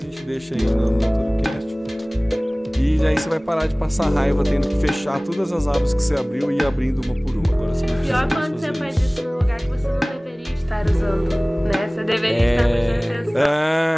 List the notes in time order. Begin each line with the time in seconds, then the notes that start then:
Already playing: E3 E4 F#4 G#4 D#5
0.17 closed hi-hat
0.55 A3 E4
0.59 A1 G#4, closed hi-hat
0.64 B4 C#5
1.02 E5, closed hi-hat
1.28 G#1
1.44 cross-stick, closed hi-hat
1.89 closed hi-hat
2.11 A1, closed hi-hat
2.31 B4, closed hi-hat
2.73 B1, closed hi-hat
2.99 C#5
3.17 cross-stick, closed hi-hat
3.60 F#1, closed hi-hat
3.98 G3 D4, closed hi-hat
4.04 G1 F#4 A4
4.11 B4
4.45 D5, closed hi-hat
4.70 A1, closed hi-hat
4.87 cross-stick, closed hi-hat
5.14 cross-stick
5.32 closed hi-hat
5.58 G1
5.74 A1 B4, closed hi-hat
6.17 closed hi-hat
6.41 B4, closed hi-hat
6.60 F#1, cross-stick, closed hi-hat
7.03 D#1, closed hi-hat
7.27 closed hi-hat
7.39 E3 E4
7.45 E1 F#4, kick, closed hi-hat
7.49 G#4 D#5
7.88 D#5, closed hi-hat
8.14 D#1
8.30 cross-stick, closed hi-hat
8.75 closed hi-hat
8.97 E1, kick, closed hi-hat
9.16 B4, closed hi-hat
9.41 kick
9.59 F#1, closed hi-hat
9.84 C#5
10.02 cross-stick, closed hi-hat
10.45 D#1, closed hi-hat
10.83 E3 E4
10.87 E1 F#4, kick, closed hi-hat
10.93 G4 B4
10.99 G#4
11.30 D#5, closed hi-hat
11.56 F#1
11.73 cross-stick, closed hi-hat
12.17 closed hi-hat
12.39 E1, kick, closed hi-hat
12.59 F#1 B4, kick, closed hi-hat
13.02 closed hi-hat
13.27 G#4